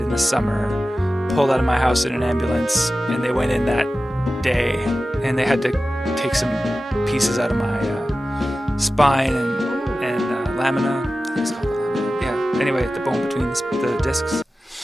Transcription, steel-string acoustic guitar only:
0.10 0.23 G#3 medium
0.10 0.23 C#4 medium
0.10 0.23 F4 medium
0.69 0.82 G#3 medium
0.69 0.82 C#4 medium
0.69 0.83 F4 medium
1.29 1.42 A#3 medium
1.29 1.42 C#4 medium
1.29 1.42 F#4 medium
1.89 2.01 A#3 medium
1.89 2.01 C#4 medium
1.89 2.02 F#4 medium
2.48 2.60 A#3 medium
2.48 2.60 D#4 medium
2.48 2.60 G4 medium
3.08 3.20 A#3 medium
3.08 3.20 D#4 medium
3.08 3.20 G4 medium
3.67 3.79 C#4 medium
3.67 3.79 F4 medium
3.67 3.79 G#4 medium
4.26 4.39 C4 medium
4.26 4.39 D#4 medium
4.26 4.39 G#4 medium
4.85 4.98 A#3 medium
4.85 4.98 C#4 medium
4.85 4.99 F#4 medium
5.47 5.59 A#3 medium
5.47 5.59 C#4 medium
5.47 5.59 F#4 medium
6.05 6.17 A#3 medium
6.05 6.18 D#4 medium
6.05 6.18 G4 medium
6.63 6.76 A#3 medium
6.63 6.76 D#4 soft
6.63 6.76 G4 medium
7.22 7.34 G#3 medium
7.22 7.35 C#4 medium
7.22 7.35 F4 medium
7.80 7.93 G#3 medium
7.80 7.94 C4 medium
7.80 7.94 D#4 medium
8.40 8.53 G#3 medium
8.40 8.53 C#4 medium
8.40 8.53 F4 medium
9.00 9.12 G#3 medium
9.00 9.13 C#4 medium
9.00 9.13 F4 medium
9.60 9.72 A#3 medium
9.60 9.73 C#4 medium
9.60 9.72 F#4 medium
10.19 10.31 A#3 medium
10.19 10.31 C#4 medium
10.19 10.32 F#4 medium
10.78 10.90 F#3 medium
10.78 10.90 A#3 medium
10.78 10.91 D#4 medium
11.36 11.48 F#3 medium
11.36 11.49 A#3 medium
11.36 11.49 D#4 medium
11.95 12.07 G#3 medium
11.95 12.08 C4 medium
11.95 12.08 D#4 medium
12.54 12.66 G#3 medium
12.54 12.67 C4 medium
12.54 12.67 D#4 medium
13.13 13.25 G#3 medium
13.13 13.26 C#4 medium
13.13 13.26 F4 medium
13.72 13.85 G#3 medium
13.72 13.85 C#4 medium
13.72 13.85 F4 medium
14.31 14.42 F#3 medium
14.31 14.42 A#3 medium
14.31 14.42 D#4 medium

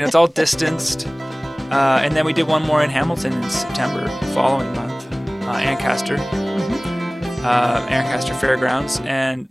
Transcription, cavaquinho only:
0.53 0.65 G4 soft
0.53 0.66 B4 soft
0.53 0.65 C5 soft
0.53 0.66 E5 soft
0.67 0.78 B4 medium
0.67 0.78 C5 soft
0.67 0.78 E5 medium
0.79 muted cavaquinho stroke soft
1.06 1.18 G4 soft
1.06 1.19 B4 soft
1.06 1.18 C5 soft
1.06 1.18 E5 soft
1.20 1.31 B4 medium
1.20 1.30 C5 soft
1.20 1.31 E5 medium
1.31 1.44 G4 medium
1.31 1.43 B4 medium
1.31 1.43 C5 medium
1.31 1.42 E5 medium
1.43 1.57 B4 medium
1.43 1.57 C5 medium
1.43 1.56 E5 medium
1.58 1.70 G4 soft
1.58 1.71 B4 soft
1.58 1.71 C5 soft
1.58 1.71 E5 medium
1.72 1.83 B4 medium
1.72 1.83 C5 medium
1.72 1.84 E5 medium
1.84 muted cavaquinho stroke soft
1.95 2.22 B4 medium
1.95 2.23 C5 medium
1.95 2.22 E5 medium
2.25 2.36 B4 medium
2.25 2.36 C5 soft
2.25 2.37 E5 medium
2.36 2.49 G4 soft
2.36 2.48 B4 soft
2.36 2.49 C5 soft
2.36 2.48 E5 soft
2.49 2.62 B4 soft
2.49 2.63 C5 soft
2.49 2.62 E5 medium
2.64 2.76 G4 soft
2.64 2.77 B4 soft
2.64 2.76 C5 soft
2.64 2.76 E5 soft
2.78 2.89 B4 medium
2.78 2.89 C5 medium
2.78 2.89 E5 medium
2.89 muted cavaquinho stroke soft
3.17 3.29 G4 soft
3.17 3.29 B4 soft
3.17 3.29 C5 soft
3.17 3.29 E5 medium
3.31 3.42 B4 medium
3.31 3.41 C5 soft
3.31 3.42 E5 medium
3.42 3.55 G4 medium
3.42 3.53 B4 medium
3.42 3.54 C5 medium
3.42 3.53 E5 medium
3.54 3.67 B4 medium
3.54 3.68 C5 medium
3.54 3.67 E5 medium
3.69 3.81 G4 soft
3.69 3.82 B4 soft
3.69 3.82 C5 soft
3.69 3.81 E5 medium
3.83 3.94 B4 medium
3.83 3.94 C5 medium
3.83 3.95 E5 medium
3.95 muted cavaquinho stroke soft
4.06 4.33 B4 medium
4.06 4.33 C5 medium
4.06 4.33 E5 medium
4.36 4.47 B4 soft
4.36 4.47 C5 soft
4.36 4.47 E5 medium
4.47 4.60 G4 soft
4.47 4.59 B4 soft
4.47 4.59 C5 soft
4.47 4.58 E5 soft
4.59 4.73 B4 soft
4.59 4.73 C5 soft
4.59 4.72 E5 medium
4.74 4.86 E4 soft
4.74 4.87 A#4 soft
4.74 4.87 C5 soft
4.74 4.87 E5 soft
4.88 4.99 A#4 medium
4.88 5.00 C5 medium
4.88 5.00 E5 medium
5.00 muted cavaquinho stroke soft
5.27 5.39 E4 soft
5.27 5.40 A#4 soft
5.27 5.40 C5 soft
5.27 5.40 E5 soft
5.41 5.51 A#4 medium
5.41 5.52 C5 medium
5.41 5.52 E5 medium
5.52 5.65 E4 medium
5.52 5.64 A#4 medium
5.52 5.64 C5 medium
5.52 5.63 E5 medium
5.64 5.78 A#4 medium
5.64 5.78 C5 medium
5.64 5.78 E5 medium
5.79 5.92 E4 soft
5.79 5.92 A#4 soft
5.79 5.92 C5 soft
5.79 5.92 E5 medium
5.93 6.04 A#4 medium
5.93 6.04 C5 medium
5.93 6.04 E5 medium
6.05 muted cavaquinho stroke soft
6.17 6.44 A#4 medium
6.17 6.44 C5 medium
6.17 6.43 E5 medium
6.46 6.57 A#4 medium
6.46 6.58 C5 medium
6.46 6.58 E5 medium
6.58 6.71 E4 soft
6.58 6.70 A#4 soft
6.58 6.70 C5 soft
6.58 6.69 E5 soft
6.70 6.84 A#4 soft
6.70 6.83 C5 medium
6.70 6.83 E5 medium
6.85 6.97 F4 soft
6.85 6.97 A4 soft
6.85 6.98 C5 soft
6.85 6.98 E5 medium
7.00 7.10 A4 medium
7.00 7.10 C5 medium
7.00 7.11 E5 medium
7.11 muted cavaquinho stroke soft
7.38 7.50 F4 soft
7.38 7.50 A4 soft
7.38 7.50 C5 soft
7.38 7.50 E5 soft
7.52 7.62 A4 soft
7.52 7.63 C5 medium
7.52 7.63 E5 medium
7.63 7.75 F4 medium
7.63 7.76 A4 medium
7.63 7.75 C5 medium
7.63 7.74 E5 medium
7.75 7.89 A4 medium
7.75 7.89 C5 medium
7.75 7.88 E5 medium
7.90 8.02 F4 soft
7.90 8.03 A4 medium
7.90 8.03 C5 medium
7.90 8.03 E5 soft
8.04 8.15 A4 medium
8.04 8.15 C5 medium
8.04 8.15 E5 medium
8.16 muted cavaquinho stroke soft
8.28 8.55 A4 medium
8.28 8.54 C5 medium
8.28 8.54 E5 medium
8.57 8.68 A4 soft
8.57 8.68 C5 medium
8.57 8.68 E5 medium
8.68 8.81 F4 soft
8.68 8.81 A4 soft
8.68 8.80 C5 soft
8.68 8.79 E5 medium
8.80 8.94 A4 soft
8.80 8.94 C5 medium
8.80 8.93 E5 medium
8.95 9.07 F4 soft
8.95 9.08 A4 soft
8.95 9.08 B4 soft
8.95 9.08 D5 soft

